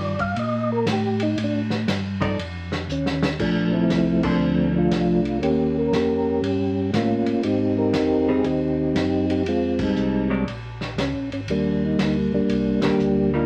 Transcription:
Already playing: tonewheel organ G2 D5, hollow-body jazz guitar D#3 G3 D4 F4
0.19 tonewheel organ F5, kick, ride
0.36 tonewheel organ A#2 D#5, ride
0.72 tonewheel organ A#4
0.86 tonewheel organ A2, snare, hi-hat pedal, ride
0.92 tonewheel organ G4
1.20 tonewheel organ D#4, ride
1.37 tonewheel organ A2, ride
1.44 tonewheel organ D4
1.70 snare
1.87 tonewheel organ G2, snare, hi-hat pedal, ride
2.21 hollow-body jazz guitar F3 D#4 A4 D5, kick, ride
2.38 tonewheel organ F2, ride
2.72 snare
2.89 tonewheel organ D#2 C#4, hi-hat pedal
3.06 snare
3.23 tonewheel organ C#4, snare
3.39 tonewheel organ A#1 F3 A3 D4, kick, crash
3.72 tonewheel organ A3 C4 E4
3.89 tonewheel organ C2, snare, hi-hat pedal, ride
4.23 tonewheel organ A3 D4, hollow-body jazz guitar A#3 D4 A4 C5, kick, crash
4.40 tonewheel organ D2
4.76 tonewheel organ A3 D4 F4
4.91 tonewheel organ C2, snare, hi-hat pedal, ride
5.25 ride
5.40 tonewheel organ D#2 A#3 C#4 G4, ride
5.79 tonewheel organ A#4
5.92 tonewheel organ F2 C#4 G4 A#4, snare, hi-hat pedal, ride
6.42 tonewheel organ G2, ride
6.93 tonewheel organ A2 A#3 C#4 F4, snare, hi-hat pedal, ride
7.26 tonewheel organ A2, ride
7.43 tonewheel organ G#2 C4 D#4 G4, ride
7.78 tonewheel organ D#4 G4 A#4
7.93 tonewheel organ F2, snare, hi-hat pedal, ride
8.28 hollow-body jazz guitar G3 C4 D#4, tonewheel organ G#4
8.44 tonewheel organ D#2 C4 D#4 G4, ride
8.94 tonewheel organ F#2, snare, hi-hat pedal, ride
9.30 tonewheel organ G4, ride
9.44 tonewheel organ F2, ride
9.48 tonewheel organ G#3 C4 F4
9.79 tonewheel organ G3 G#3 D#4, kick, crash
9.96 tonewheel organ C2, hi-hat pedal
10.30 hollow-body jazz guitar F#3 G#3 D4
10.46 tonewheel organ A#1, ride
10.81 snare
10.97 tonewheel organ C#2 C#4, snare, hi-hat pedal, ride
11.13 tonewheel organ A#1
11.31 tonewheel organ G#1 C#4, ride
11.47 tonewheel organ D#2 G3 A#3 D4, ride
11.85 tonewheel organ D#4
11.98 tonewheel organ D2 D#4, snare, hi-hat pedal, ride
12.32 tonewheel organ D2 G3 A#3 D4
12.49 tonewheel organ C2, ride
12.82 tonewheel organ C2 A#3 D4 G4, hollow-body jazz guitar D#3 G3 A#3 D4, snare, ride
12.99 tonewheel organ D2, hi-hat pedal
13.34 hollow-body jazz guitar G3 A#3 D#4, tonewheel organ A#3 F4

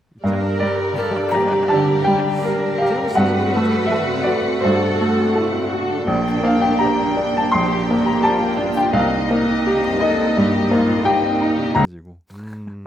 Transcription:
0.23 grand piano G2, viola section G3 G4, violin section A#3 D5, cello section A#4
0.43 violin section D4
0.60 grand piano G3 D5, violin section G4
0.79 violin section A#4
0.98 violin section G4, cello section A4, grand piano A#4
1.15 violin section D4
1.32 violin section A#3, cello section G4, grand piano A#5
1.36 grand piano G4
1.54 violin section D4
1.68 violin section G4, grand piano A5
1.73 grand piano D3
1.87 violin section A#4
2.04 grand piano G3 G5, violin section G4
2.23 violin section D4
2.42 violin section A#3, cello section A#4, grand piano A#4
2.59 violin section D4
2.76 violin section G4, grand piano F5
2.82 grand piano G4
2.96 violin section A#4
3.15 grand piano G2 F#5, violin section A3 F#5, viola section A3 F#4, cello section B4
3.34 violin section C4
3.54 grand piano A3, violin section F#4
3.71 violin section A4
3.86 violin section F#4, grand piano E5
3.92 grand piano A4
4.07 violin section C4
4.23 violin section A3, grand piano F#4 D5
4.43 violin section C4
4.61 violin section F#4, cello section A4, grand piano C5
4.65 grand piano G2
4.79 violin section A4
4.97 grand piano A3, violin section F#4
5.17 violin section C4
5.35 violin section A3, cello section E4, grand piano A4
5.52 violin section C4
5.71 cello section D4, violin section F#4, grand piano F#4
5.90 violin section A4
6.07 grand piano A#1, violin section G3 G5, viola section A#3 D4
6.25 violin section A#3
6.43 grand piano A#3 F5, violin section D4
6.62 violin section G4, grand piano G5
6.79 violin section D4, grand piano G4 A#5
6.99 violin section A#3
7.16 violin section G3, grand piano D4
7.35 violin section A#3, grand piano A5
7.52 grand piano A#1 C6, violin section D4, cello section G4
7.70 violin section G4
7.88 grand piano A#3, violin section D4
8.04 violin section A#3, grand piano A#5
8.21 violin section G3, cello section F4, grand piano G4 A5
8.42 violin section A#3
8.57 grand piano D4, violin section D4
8.77 violin section G4, grand piano G5
8.93 grand piano C2 F5, violin section A#3 D#5, viola section D#4, cello section D#4
9.12 violin section C4
9.30 grand piano A#3, violin section D#4
9.48 violin section G4
9.65 violin section D#4, grand piano G4, cello section G4
9.81 violin section C4
9.98 violin section A#3, grand piano D#4 D#5, cello section A4
10.17 violin section C4
10.36 grand piano G2, violin section D#4, cello section G4
10.54 violin section G4
10.71 grand piano A#3, violin section D#4, cello section F4
10.88 violin section C4
11.05 violin section A#3, cello section D#4, grand piano G4 G5
11.24 violin section C4
11.42 grand piano D#4, violin section D#4
11.59 violin section G4
11.75 grand piano C#2 A#5, viola section A#3 E4, violin section A#3 C#5, cello section C#4

